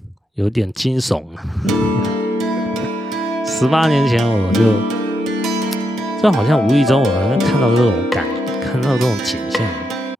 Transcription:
1.65 4.48 G3 medium
1.65 4.50 A#3 medium
1.69 4.54 G3 medium
1.69 4.51 D4 medium
1.69 4.52 E4 medium
1.69 4.54 A4 medium
1.74 4.53 A4 medium
2.04 2.76 A#3 medium
2.40 3.11 E4 medium
2.76 3.47 A#3 medium
3.12 3.83 E4 medium
3.47 4.18 A#3 medium
3.83 5.26 E4 medium
4.19 4.90 A#3 medium
4.50 7.34 G3 medium
4.50 7.35 A#3 medium
4.55 7.40 G3 medium
4.55 7.36 D4 medium
4.55 7.38 E4 medium
4.55 7.40 A4 medium
4.60 6.32 A4 medium
4.90 5.61 A#3 medium
5.26 5.44 D4 medium
5.44 5.96 E4 soft
5.62 6.33 A#3 medium
5.97 6.69 E4 medium
6.33 7.04 A#3 medium
6.33 6.50 G5 medium
6.52 6.85 E5 medium
6.69 8.12 E4 medium
6.88 7.04 D5 medium
7.05 7.76 A#3 medium
7.05 7.22 C5 medium
7.23 7.51 A#4 medium
7.36 10.15 G3 medium
7.36 10.15 C4 medium
7.40 10.15 G3 medium
7.40 10.15 D4 medium
7.40 10.15 E4 medium
7.40 10.15 A#4 medium
7.46 7.49 A4 medium
7.52 10.15 A#4 medium
7.76 8.47 C4 medium
8.12 8.82 E4 medium
8.12 cross-stick loud
8.47 9.19 C4 medium
8.83 9.01 D4 medium
9.01 9.54 E4 medium
9.19 9.90 C4 medium
9.55 10.15 E4 medium
9.55 cross-stick loud
9.90 10.15 C4 medium

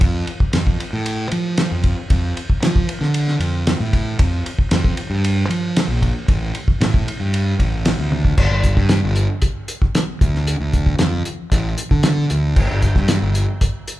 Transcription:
0.01 0.24 F2 loud
0.01 kick loud
0.01 ride medium
0.27 ride medium
0.40 kick medium
0.53 0.76 F2 medium
0.53 snare loud
0.53 ride medium
0.67 kick medium
0.80 ride medium
0.93 1.26 A2 medium
1.06 ride medium
1.31 1.66 F3 medium
1.31 ride medium
1.57 snare loud
1.57 ride medium
1.71 1.94 F2 medium
1.84 kick medium
1.84 ride medium
2.10 2.33 F2 medium
2.10 kick loud
2.10 ride medium
2.37 ride medium
2.50 kick medium
2.62 2.85 F3 loud
2.62 snare loud
2.62 ride medium
2.76 kick medium
2.89 ride medium
3.01 3.35 D3 medium
3.01 snare soft
3.14 ride medium
3.28 snare soft
3.39 3.74 F2 medium
3.39 ride medium
3.67 snare loud
3.67 ride medium
3.80 4.14 A2 medium
3.93 kick medium
3.93 ride medium
4.19 4.42 F2 loud
4.19 kick loud
4.19 ride medium
4.46 ride medium
4.59 kick medium
4.71 4.94 F2 medium
4.71 snare loud
4.71 ride medium
4.84 kick medium
4.97 ride medium
5.10 5.44 G2 medium
5.24 ride medium
5.49 5.83 F3 medium
5.49 ride medium
5.76 snare loud
5.76 ride medium
5.88 6.11 A#1 medium
6.02 kick medium
6.02 ride medium
6.28 6.51 A1 medium
6.28 kick loud
6.28 ride medium
6.55 ride medium
6.68 kick medium
6.80 7.03 A2 loud
6.80 snare loud
6.80 ride medium
6.94 kick loud
7.08 ride medium
7.20 7.54 G2 medium
7.34 ride medium
7.60 7.93 A1 medium
7.60 kick medium
7.60 ride medium
7.85 snare loud
7.85 ride medium
7.99 8.32 D2 medium
8.12 high tom medium
8.25 kick medium
8.38 8.49 G1 medium
8.38 kick loud
8.38 crash loud
8.51 8.73 G1 medium
8.64 kick medium
8.64 closed hi-hat medium
8.77 8.99 G2 medium
8.77 kick medium
8.89 snare loud
8.89 closed hi-hat medium
9.04 9.26 G1 medium
9.16 closed hi-hat medium
9.42 kick medium
9.42 closed hi-hat medium
9.68 closed hi-hat medium
9.82 kick medium
9.95 snare loud
9.95 closed hi-hat medium
10.21 10.55 D2 medium
10.21 kick loud
10.21 closed hi-hat medium
10.35 snare soft
10.47 closed hi-hat medium
10.60 10.94 D2 medium
10.73 kick medium
10.73 closed hi-hat medium
10.86 kick medium
10.99 11.22 F2 loud
10.99 snare loud
10.99 closed hi-hat loud
11.25 closed hi-hat medium
11.52 11.74 A1 loud
11.52 kick medium
11.52 closed hi-hat medium
11.78 closed hi-hat medium
11.91 12.25 D3 loud
11.91 kick medium
12.03 snare loud
12.03 closed hi-hat loud
12.30 12.53 D2 medium
12.30 closed hi-hat medium
12.56 12.68 G1 loud
12.56 kick loud
12.56 crash medium
12.71 12.93 G1 medium
12.82 kick medium
12.82 closed hi-hat medium
12.96 13.18 G2 medium
12.96 kick medium
12.96 snare soft
13.08 snare loud
13.08 closed hi-hat loud
13.22 13.45 G1 medium
13.35 closed hi-hat medium
13.61 kick medium
13.61 closed hi-hat medium
13.88 closed hi-hat medium

